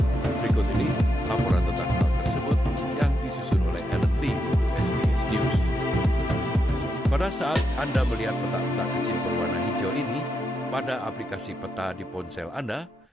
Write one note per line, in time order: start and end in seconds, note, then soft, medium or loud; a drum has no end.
0.00 3.48 C3 medium
0.00 3.48 A3 medium
0.00 1.49 D4 medium
0.00 3.49 F4 medium
0.00 cabasa soft
0.14 high conga medium
0.24 high conga loud
0.24 cabasa medium
0.39 cabasa soft
0.50 kick loud
0.50 cabasa medium
0.64 cabasa soft
0.74 low conga loud
0.74 cabasa medium
0.89 high conga medium
0.89 cabasa soft
1.00 kick loud
1.00 cabasa medium
1.25 high conga medium
1.25 cabasa medium
1.39 high conga medium
1.39 cabasa soft
1.50 3.50 C4 medium
1.50 kick loud
1.50 low conga medium
1.50 cabasa soft
1.76 cabasa medium
1.90 low conga medium
1.90 cabasa soft
2.01 kick loud
2.01 cabasa soft
2.15 high conga medium
2.26 high conga medium
2.26 low conga medium
2.26 cabasa medium
2.40 cabasa soft
2.51 kick loud
2.51 cabasa soft
2.65 high conga medium
2.65 cabasa soft
2.77 high conga medium
2.77 cabasa medium
2.91 cabasa soft
3.02 kick loud
3.02 cabasa soft
3.27 cabasa medium
3.41 cabasa soft
3.52 7.52 C3 medium
3.52 7.52 A3 medium
3.52 7.52 E4 medium
3.52 7.52 G4 medium
3.52 kick loud
3.52 low conga medium
3.52 cabasa soft
3.78 cabasa medium
3.92 low conga medium
3.92 cabasa soft
4.03 kick loud
4.03 cabasa soft
4.17 high conga medium
4.28 high conga medium
4.28 cabasa medium
4.42 cabasa soft
4.53 kick loud
4.53 cabasa soft
4.68 cabasa soft
4.79 low conga loud
4.79 cabasa medium
4.93 high conga medium
4.93 cabasa soft
5.04 kick loud
5.04 cabasa soft
5.29 high conga medium
5.29 cabasa medium
5.43 high conga medium
5.43 cabasa soft
5.54 kick loud
5.54 low conga loud
5.54 cabasa soft
5.69 cabasa soft
5.80 cabasa medium
5.93 low conga medium
5.93 cabasa soft
6.05 kick loud
6.05 cabasa soft
6.19 high conga medium
6.19 cabasa soft
6.30 high conga loud
6.30 low conga medium
6.30 cabasa medium
6.44 cabasa soft
6.55 kick loud
6.55 cabasa soft
6.69 high conga loud
6.69 cabasa soft
6.80 high conga medium
6.80 cabasa medium
6.95 cabasa soft
7.05 kick loud
7.05 cabasa soft
7.20 cabasa soft
7.31 cabasa medium
7.45 cabasa soft
7.56 12.35 C3 medium
7.56 12.35 A3 medium
7.56 12.35 D4 medium
7.56 12.35 F4 medium
7.56 kick loud
7.56 snare medium
7.95 kick loud
7.95 crash medium